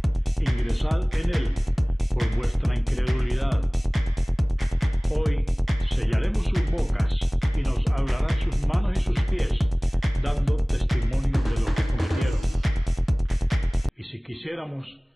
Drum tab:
CC |----------------|----------------|----------------|----------------|
HH |xxoxxxoxxxoxxxox|x-oxxxoxxxoxxxox|xxoxxxoxxxoxxxox|x-oxxxoxxxoxxxox|
CP |----x-----x-x---|----x-------x---|----x-----x-x---|----x-------x---|
SD |----------------|----------------|----------------|----------------|
BD |o---o---o---o---|o---o---o---o---|o---o---o---o---|o---o---o---o---|

CC |----------------|----------------|----------------|x---------------|
HH |xxoxxxoxxxoxxxox|x-oxxxoxxxoxxxox|xxoxxxoxxxoxxxox|xxoxxxoxxxoxxxox|
CP |----x-----x-x---|----x-------x---|----x-------x---|----x-----x-x---|
SD |----------------|----------------|--------oo-oo-oo|----------------|
BD |o---o---o---o---|o---o---o---o---|o---o---o---o---|o---o---o---o---|